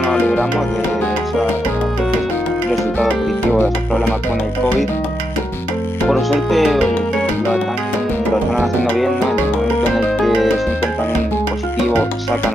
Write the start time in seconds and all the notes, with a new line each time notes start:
Already playing: F2 F3 F4 F5
0.04 high conga, high timbale, claves
0.20 G#3 G#4 B4, high bongo, high conga, high timbale, short guiro
0.36 A#1, high bongo, short guiro
0.52 G#3 G#4 A#4, high bongo, high conga, high timbale, long guiro, claves
0.68 D2, high bongo, high conga
0.84 D#2 F3 G#3 F4 G#4 A#4, high bongo, low bongo, high conga, high timbale, short guiro
1.00 F#3 G#3 F#4 G#4 F#5, high bongo, high conga, short guiro
1.16 high bongo, high timbale, long guiro, claves
1.33 A#3 A#4 C#5, high bongo, high conga
1.49 high bongo, high conga, high timbale, short guiro
1.65 A#1 G#3 A#3 G#4 A#4 C#5, high conga, high timbale, short guiro, claves
1.81 high bongo, high conga, long guiro
1.97 F#3 A#3 F#4 A#4 C#5, high bongo, high conga, high timbale
2.13 F1, high bongo, low bongo, high conga, high timbale, low timbale, short guiro, claves
2.30 D#3 F3 D#4 F4 F5, high bongo, high timbale, short guiro
2.46 F3 F4 F5, high bongo, high conga, long guiro
2.62 F3 F4, high conga, high timbale, claves
2.78 A3 A4 C5, high bongo, high conga, high timbale, short guiro
2.94 C2 A3 A4, high bongo, high conga, short guiro
3.10 G3 A3 G4 A4 C5, high bongo, high conga, high timbale, long guiro, claves
3.26 C2, high bongo, high conga
3.42 A#1 A3 A4 C5, high bongo, low bongo, high conga, high timbale, low timbale, short guiro
3.59 F3 F4 F5, high bongo, high conga, short guiro
3.75 high bongo, high conga, high timbale, long guiro, claves
3.91 A#3 A4 A#4, high bongo, high conga
4.07 high bongo, high conga, high timbale, short guiro
4.23 G1 B3 B4 D#5, high conga, high timbale, short guiro, claves
4.39 high bongo, high conga, long guiro
4.55 B3 B4 D#5, high bongo, high conga, high timbale
4.71 C2, high bongo, low bongo, high conga, high timbale, short guiro, claves
4.88 D#3 D#4 D#5, high bongo, high conga, high timbale, short guiro
5.04 D#3 D#4 D#5, high bongo, long guiro
5.20 high conga, high timbale, claves
5.36 F#3 F#4 A#4, high bongo, high conga, high timbale, short guiro
5.52 F2, high bongo, high conga, short guiro
5.68 A3 A4 C5, high bongo, high conga, high timbale, long guiro, claves
5.85 high bongo, high conga
6.00 A#1 F3 A3 F4 A4 C5, high bongo, low bongo, high conga, high timbale, low timbale, short guiro
6.16 F3 G#3 F4 G#4 F5, high bongo, short guiro
6.33 high bongo, high conga, high timbale, long guiro, claves
6.49 G#3 G#4 A#4, high bongo, high conga
6.65 G#3 G#4, high bongo, high conga, high timbale, short guiro
6.81 F2 G#3 A#3 G#4 A#4, high timbale, short guiro, claves
6.97 high bongo, high conga, long guiro
7.13 G#3 C#4 G#4 A#4 C#5, high bongo, high conga, high timbale
7.29 G#2 D#3 D#4, high bongo, low bongo, high conga, high timbale, short guiro, claves
7.44 F#3 F#4 F#5, high bongo, high timbale, short guiro
7.61 F#3 F#4 F#5, high bongo, high conga, long guiro
7.77 G#3 G#4, high conga, high timbale, claves
7.93 B3 B4 D#5, high bongo, high conga, high timbale, short guiro
8.09 C#2 A#3 A#4, high bongo, high conga, short guiro
8.25 G#3 G#4 A#4, low bongo, high conga, high timbale, long guiro, claves
8.41 F2, low bongo, low conga, low timbale
8.57 F#2 F3 G#3 F4 G#4 B4, low conga, short guiro
8.73 F#3 F#4 F#5, low bongo, low conga, low timbale, short guiro
8.89 F#3 F#4, high bongo, high conga, high timbale, long guiro, claves
9.06 C#4 C#5 C#6, high bongo, high conga
9.22 G#3 A#3 G#4 A#4 A#5, high bongo, high conga, high timbale, short guiro
9.38 C#2 C#4 C#5 C#6, high conga, low conga, high timbale, short guiro, claves
9.54 A#3 A#4, high bongo, long guiro
9.70 A#3 A#4 A#5, high bongo, high conga, high timbale
9.86 G#1 C4 C5, high bongo, low bongo, high conga, high timbale, low timbale, short guiro, claves
10.02 D#4 D#5 D#6, high bongo, high conga, high timbale, short guiro
10.18 G#3 G#4 G#5, high bongo, high conga, long guiro
10.35 C4 C5, high conga, high timbale, claves
10.51 D#4 D#5 D#6, high bongo, high conga, high timbale, short guiro
10.67 D#2, high bongo, short guiro
10.83 G#4 G#5 G#6, high bongo, high conga, high timbale, long guiro, claves
10.98 D#4 D#5 D#6, high bongo, high conga
11.15 C#2, high bongo, low bongo, high conga, high timbale, low timbale, short guiro
11.31 G#3 G#4 G#5, high bongo, high conga, short guiro
11.47 high bongo, high timbale, long guiro, claves
11.63 F4 F5 F6, high bongo, high conga
11.79 C#4 C#5 C#6, high bongo, high conga, high timbale, short guiro
11.95 G#1 F4 F5 F6, high conga, low conga, high timbale, short guiro, claves
12.12 high bongo, high conga, long guiro
12.28 C#4 C#5 C#6, high bongo, high conga, high timbale
12.43 C#2, high bongo, low bongo, high conga, high timbale, low timbale, short guiro, claves